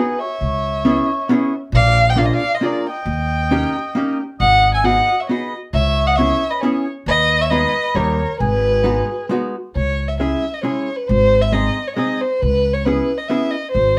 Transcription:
Already playing: B3 D#4 F#4 G#4
0.00 G#4 B4
0.19 C#5 E5
0.41 C#2
0.85 B3 C#4 E4 G#4
1.29 B3 C#4 E4 G#4
1.72 A#1 D5 F5
2.08 D#5 G5
2.16 A#3 D4 F4 G#4 F5
2.21 D5
2.25 C5 D#5
2.34 D5 F5
2.54 C5 D#5
2.61 A#3 D4 F4 G#4
2.65 A#4 D5
2.90 D#5 G5
3.05 D#2
3.51 A#3 C#4 D#4 G4
3.95 A#3 C#4 D#4 G4
4.40 G#1 D#5 F#5
4.74 E5 G#5
4.84 B3 D#4 F#4 G#4 D#5 F#5
5.20 C#5 E5
5.29 B3 D#4 F#4 G#4 B4 D#5
5.73 C#2 C#5 E5
6.06 D#5 F#5
6.16 B3 C#4 C#5 E5
6.20 E4 G#4
6.50 B4 D#5
6.60 B3 C#4 E4 G#4 C#5
7.06 D#2 B4 D#5
7.41 C#5 E5
7.50 G#3 B3 D#4 G#4 B4 D#5
7.95 D#2 G3 A#3 D#4 G4 A#4 C#5
8.40 G#1 G#4 B4
8.84 G#3 B3 D#4 F#4
9.29 G#3 B3 D#4 F#4
9.75 C#2 C#5
10.08 E5
10.20 G#3 C#4 E4 G#4 E5
10.54 D#5
10.63 G#3 C#4 E4 G#4 C#5
10.97 B4
11.07 G#1 C5
11.42 E5
11.52 G#3 C4 D#4 G#4 D#5
11.87 C#5
11.96 G#3 C4 D#4 G#4 D#5
12.21 C5
12.41 C#2 B4
12.73 C#5
12.85 B3 C#4 E4 G#4 B4
13.17 D#5
13.28 B3 C#4 E4 G#4 E5
13.51 D#5
13.71 G#1 C5

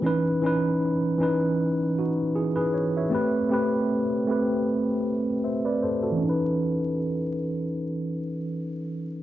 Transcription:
0.02 E3 C#4 D#4
0.06 B4
0.42 E3 C#4 D#4
0.46 B4
1.19 E3 C#4 D#4
1.23 B4
1.99 D#4 F#4
2.35 E4 G#4
2.56 G#4 B4
2.74 C#5
2.97 C#5 E5
3.10 A3 C4 G4
3.14 B4
3.49 A3 C4 G4
3.53 B4
4.27 A3 C4 G4
4.31 B4
5.44 C5 E5
5.65 B4 D5
5.83 A4 C5
6.03 F#4 A4
6.12 E3
6.17 C#4
6.23 D#4
6.29 B4

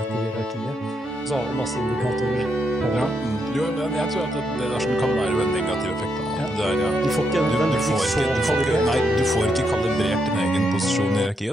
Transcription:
Already playing: C#5
0.09 A2 E4 A4
0.33 A2 E4 A4
0.56 A2 C#4 A4
0.80 A2 A4
1.04 D2 D4 A4 F#5
1.52 B5
1.74 F#4 A5
1.98 G4 B4
2.23 B4
2.45 F#4 G5
2.81 E4
2.91 A4 G5
3.39 C#4 A4
3.63 B4
3.85 D2 D4 A4 F#5
4.31 A4 E5
4.55 F#4 D5
4.77 G4 B4
5.02 B4
5.25 F#4 A4 F#5
5.59 E4
5.71 G4 B5
5.94 A4
6.16 A5
6.40 F#5
6.62 D2 F#4 B4
6.87 C#5
7.09 B4
7.33 A4 C#5
8.02 E2 G4 B4 G5
8.49 G4
8.71 A4
8.94 G4 B4 G5
9.41 F#4 C#5 E5
9.64 F#5
9.87 D2 D5 F#5
10.11 D4 A5
10.34 F#2 C#4 A#4 A#5
10.82 B2 C#4 B4 F#5

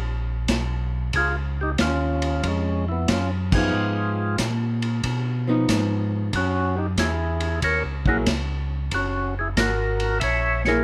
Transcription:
Already playing: A#1
0.48 B1, kick, snare, hi-hat pedal, ride
1.13 C#2 F4 G#4, kick, ride
1.61 D#4 G4
1.78 D#2 F4, kick, snare, hi-hat pedal, ride
1.84 C#4
2.22 ride
2.43 F2 C#4, kick, ride
2.48 G#3
2.89 B3 E4
3.08 F#2 F4, kick, snare, hi-hat pedal, ride
3.12 C#4
3.52 F3 B3 D#4 G#4, kick, crash
3.58 F4
3.74 G#2
4.38 A#2, kick, snare, hi-hat pedal, ride
4.82 ride
5.04 B2, kick, ride
5.48 F3 B3 D#4
5.68 G#2, kick, snare, hi-hat pedal, ride
6.33 F#2 C#4 F#4, kick, ride
6.77 D#4 G4
6.97 E2 E4 G#4, kick, snare, hi-hat pedal, ride
7.40 ride
7.62 D#2 A#4 C#5, kick, ride
7.85 C#2
8.06 A#1 F#3 A#3 E4 F#4 G#4 A#4, kick
8.26 C#2, kick, snare, hi-hat pedal, ride
8.91 F#1 F#4, kick, ride
8.95 C#4
9.39 E4 G#4
9.57 G#1 F#4 A#4, kick, snare, hi-hat pedal, ride
10.00 ride
10.20 A#1 C#5 E5, kick, ride
10.65 F#3 A#3 E4 G#4 A#4 C#5, snare

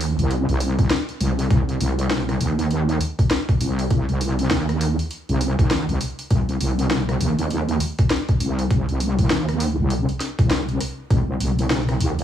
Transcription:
Already playing: D#2
0.01 open hi-hat
0.19 C2, open hi-hat
0.31 open hi-hat
0.49 C2, open hi-hat
0.60 open hi-hat
0.79 kick, open hi-hat
0.90 snare, open hi-hat
1.09 open hi-hat
1.20 C2, open hi-hat
1.39 open hi-hat
1.50 C2, kick, open hi-hat
1.69 open hi-hat
1.80 C2, open hi-hat
1.99 open hi-hat
2.11 snare, open hi-hat
2.29 cross-stick, open hi-hat
2.41 D#2, open hi-hat
2.59 open hi-hat
2.71 open hi-hat
2.89 open hi-hat
3.01 open hi-hat
3.19 kick, open hi-hat
3.31 cross-stick, snare, open hi-hat
3.49 kick, open hi-hat
3.61 C2, open hi-hat
3.79 open hi-hat
3.91 kick, open hi-hat
4.09 C2, open hi-hat
4.21 open hi-hat
4.39 open hi-hat
4.50 D#2, snare, open hi-hat
4.69 cross-stick, open hi-hat
4.81 open hi-hat
4.99 open hi-hat
5.11 open hi-hat
5.29 C2, open hi-hat
5.41 open hi-hat
5.59 D#2, kick, open hi-hat
5.71 snare, open hi-hat
5.89 C2, open hi-hat
6.01 open hi-hat
6.19 open hi-hat
6.31 C2, kick, open hi-hat
6.49 open hi-hat
6.61 C2, open hi-hat
6.79 open hi-hat
6.91 snare, open hi-hat
7.09 cross-stick, open hi-hat
7.21 D#2, open hi-hat
7.39 open hi-hat
7.50 open hi-hat
7.69 open hi-hat
7.80 open hi-hat
7.99 kick, open hi-hat
8.10 cross-stick, snare, open hi-hat
8.29 kick, open hi-hat
8.40 C2, open hi-hat
8.59 open hi-hat
8.70 kick, open hi-hat
8.89 C2, open hi-hat
9.00 open hi-hat
9.19 kick, open hi-hat
9.30 D#2, snare, open hi-hat
9.49 cross-stick, open hi-hat
9.60 open hi-hat
9.79 C2
9.90 open hi-hat
10.09 open hi-hat
10.20 snare, open hi-hat
10.39 C2, kick, open hi-hat
10.50 snare, open hi-hat
10.69 open hi-hat
10.80 cross-stick, open hi-hat
11.10 C2, kick, open hi-hat
11.40 C2, open hi-hat
11.59 open hi-hat
11.70 snare, open hi-hat
11.89 cross-stick, open hi-hat
12.00 D#2, open hi-hat
12.19 open hi-hat

